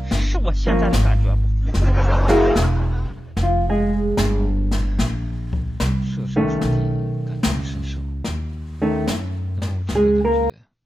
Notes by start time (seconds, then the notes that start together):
0.11 G1, brush sweep, snare
0.67 F3 A#3 C#4
0.93 G#1, snare, hi-hat pedal
1.74 F#1, brush sweep, snare
2.28 F#3 A#3 E4 G#4, snare
2.55 E1, snare, hi-hat pedal
3.10 muted upright bass stroke
3.36 F1, brush sweep, snare
3.43 F3 F4
3.70 G#3 G#4
4.17 G1, snare, hi-hat pedal
4.71 snare
4.99 A#1, brush sweep, snare
5.53 kick
5.80 C2, snare, hi-hat pedal
6.36 D#3 A3 C#4
6.61 B1, brush sweep, snare
7.43 C#2, snare, hi-hat pedal
8.24 D#2, brush sweep, snare
8.82 D#3 A3 C#4
9.07 F#2, snare, hi-hat pedal
9.62 snare
9.89 C#2, brush sweep, snare
9.95 G#3 G#4
10.25 A#3 A#4